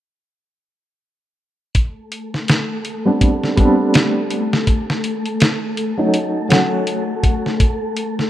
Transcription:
1.75 synth texture A3 A4, kick, closed hi-hat
2.12 closed hi-hat
2.34 snare
2.48 snare, closed hi-hat
2.85 closed hi-hat
3.05 felt piano G3 B3 C4 D4
3.21 kick, closed hi-hat
3.44 snare
3.57 felt piano G3 B3 C4 D4, kick, closed hi-hat
3.94 snare, closed hi-hat
4.31 closed hi-hat
4.53 snare
4.67 kick, closed hi-hat
4.90 snare
5.04 closed hi-hat
5.26 closed hi-hat
5.40 snare, closed hi-hat
5.77 closed hi-hat
5.98 felt piano F#3 A3 C#4 D#4
6.14 closed hi-hat
6.49 felt piano F#3 A3 C#4 F#4, snare, closed hi-hat
6.87 closed hi-hat
7.23 kick, closed hi-hat
7.46 snare
7.60 kick, closed hi-hat
7.97 closed hi-hat
8.19 snare

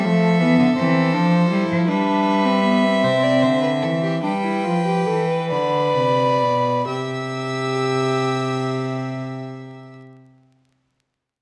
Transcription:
Already playing: violin A4 E5
0.05 cello F3, viola A3
0.40 cello E3, viola B3
0.59 cello D3
0.76 cello E3, viola C4, violin C5
1.14 cello F3, viola D4
1.51 cello G3, viola E4
1.69 cello F3
1.88 cello G3, viola D4, violin B4 E5
2.45 viola C4
2.64 viola B3
2.84 viola C4
3.03 cello C3, violin C5
3.23 violin D5
3.42 cello D3, violin C5
3.62 violin B4
3.82 cello E3, violin A4
4.02 violin G4
4.22 cello G3, viola D4, violin B4 G5
4.43 viola E4
4.64 cello F3, viola F4
4.85 viola G4
5.06 cello E3, viola A4
5.29 viola B4
5.50 cello D3, violin D5 B5
5.96 cello C3
6.42 cello B2
6.87 cello C3, viola G4, violin E5 E6

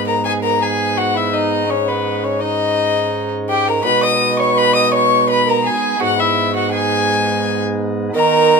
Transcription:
Already playing: pipe organ G#2 G#3 B3 D#4, bassoon G#2
0.06 violin A#4 A#5
0.25 violin G#4 G#5
0.42 violin A#4 A#5
0.61 violin G#4 G#5
0.97 violin F#4 F#5
1.15 violin E4 E5
1.34 violin D#4 D#5
1.66 pipe organ C#4 D#4, violin C#4 C#5
1.88 violin B3 B4
2.24 violin C#4 C#5
2.41 violin D#4 D#5
3.49 violin G4 G5
3.68 violin A#4 A#5
3.81 pipe organ G#3 B3 D#4, violin B4 B5
3.85 bassoon B2, pipe organ B2
4.03 violin D#5 D#6
4.39 violin C#5 C#6
4.57 violin B4 B5
4.75 violin D#5 D#6
4.92 violin C#5 C#6
5.29 violin B4 B5
5.47 violin A#4 A#5
5.64 violin G#4 G#5
5.97 pipe organ G#3 B3 D#4, violin F#4
6.01 pipe organ G#2, bassoon G#2, violin F#5
6.19 violin E4 E5
6.54 violin F#4 F#5
6.72 violin G#4 G#5
8.12 pipe organ D#3 B3 D#4, bassoon D#3, violin A#4 A#5

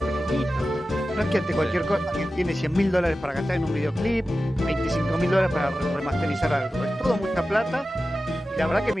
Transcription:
Already playing: upright bass D2
0.00 steel-string acoustic guitar D3 A3 C4 F#4 A4, accordion D5
0.27 upright bass C2, steel-string acoustic guitar D3 A3 C4 F#4 A4
0.48 accordion C5
0.58 upright bass E2, steel-string acoustic guitar D3 A3 C4 F#4 A4, accordion A4
0.89 upright bass D2, steel-string acoustic guitar D3 A3 C4 F#4 A4, accordion C5
1.08 steel-string acoustic guitar C4 F#4 A4, accordion E5
1.20 upright bass G2, steel-string acoustic guitar D3 F3 B3 D4 G4, accordion D5
1.51 upright bass F2, steel-string acoustic guitar D3 F3 B3 D4 G4
1.81 upright bass E2, steel-string acoustic guitar D3 F3 B3 D4 G4
2.12 upright bass D2, steel-string acoustic guitar D3 F3 B3 D4 G4
2.31 steel-string acoustic guitar B3 D4 G4
2.43 upright bass C2, steel-string acoustic guitar C3 G3 B3 E4 G4
2.73 upright bass E2, steel-string acoustic guitar C3 G3 B3 E4 G4
3.04 upright bass D2, steel-string acoustic guitar C3 G3 B3 E4 G4
3.21 muted upright bass stroke
3.34 upright bass C2, steel-string acoustic guitar C3 G3 B3 E4 G4
3.53 steel-string acoustic guitar B3 E4 G4
3.65 upright bass A1, steel-string acoustic guitar E3 G3 C4 E4 A4
3.95 upright bass G1, steel-string acoustic guitar E3 G3 C4 E4 A4
4.26 upright bass C2, steel-string acoustic guitar E3 G3 C4 E4 A4
4.56 upright bass B1, steel-string acoustic guitar E3 G3 C4 E4 A4
4.61 accordion E5
4.77 steel-string acoustic guitar C4 E4 A4
4.87 upright bass A1, steel-string acoustic guitar C3 F3 C4 D4 A4
4.91 accordion D5
5.18 upright bass C2, steel-string acoustic guitar C3 F3 C4 D4 A4
5.39 accordion C5
5.49 upright bass E2, steel-string acoustic guitar C3 F3 C4 D4 A4, accordion D5
5.80 upright bass F2, steel-string acoustic guitar C3 F3 C4 D4 A4
5.99 steel-string acoustic guitar C4 D4 A4, accordion E5, muted upright bass stroke
6.11 upright bass G2, steel-string acoustic guitar D3 F3 B3 D4 G4, accordion F5
6.42 upright bass A2, steel-string acoustic guitar D3 F3 B3 D4 G4
6.61 accordion E5
6.72 upright bass B2, steel-string acoustic guitar B2 F#3 A3 D#4 F#4, accordion D#5
7.03 steel-string acoustic guitar B2 F#3 A3 D#4 F#4, upright bass D#3
7.21 steel-string acoustic guitar A3 D#4 F#4, accordion C#5, muted upright bass stroke
7.34 upright bass E2, steel-string acoustic guitar E3 B3 D#4 G#4, accordion D#5
7.54 steel-string acoustic guitar B3 D#4 G#4
7.66 steel-string acoustic guitar E3 B3 D#4 G#4
7.84 accordion E5
7.95 upright bass B1, steel-string acoustic guitar E3 B3 D#4 G#4
8.14 accordion D#5
8.27 steel-string acoustic guitar E3 B3 D#4 G#4
8.46 accordion C#5
8.57 upright bass G#1, steel-string acoustic guitar D#3 F#3 C4 D#4 G#4, accordion C5
8.76 steel-string acoustic guitar C4 D#4 G#4, accordion D#5
8.89 steel-string acoustic guitar D#3 F#3 C4 D#4 G#4, accordion C5

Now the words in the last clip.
pequeñito. No es que ante cualquier Sí. cosa que tiene 100 mil dólares para gastar en un videoclip, 25 mil dólares para re- remasterizar algo. Es todo mucha plata y, y la verdad que me